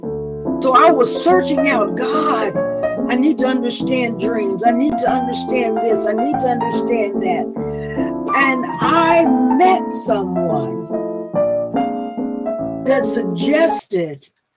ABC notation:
X:1
M:3/4
L:1/16
Q:"Swing" 1/4=144
K:F
V:1 name="Grand piano"
z6 A4 c2 | ^c2 _e2 z2 A4 =c2 | _d2 _e2 z8 | z8 e2 f2 |
g6 f2 e2 f2 | g2 b2 z8 | z6 d'2 c'2 b2 | (3a2 b2 a2 g2 a2 b3 z |
z2 e6 _e4 | d2 z2 f6 e2- | e2 [c^c]2 z6 ^g2 |]
V:2 name="Grand piano"
D,,4 [F,CDE]2 z2 [F,CDE]2 z2 | F,,4 [F,A,^C_E]2 z2 [F,A,CE]2 z2 | B,,,4 [_A,B,C_D]2 z2 [A,B,CD]2 z2 | [C,,E,]4 [B,CE]2 z2 [B,CE]2 z2 |
F,,4 [A,EFG]2 z2 [A,EFG]2 z2 | A,,,4 [A,B,^CG]2 z2 [A,B,CG]2 z2 | D,,4 [F,CDE]2 z2 [F,CDE]2 z2 | [C,,E,]4 [A,B,CDE]2 z2 [A,B,CDE]2 z2 |
F,,4 [F,A,E]2 z2 [F,A,E]2 z2 | B,,,4 [_A,B,CD]2 z2 [A,B,CD]2 z2 | A,,,4 [^G,A,^C]2 z2 [G,A,C]2 z2 |]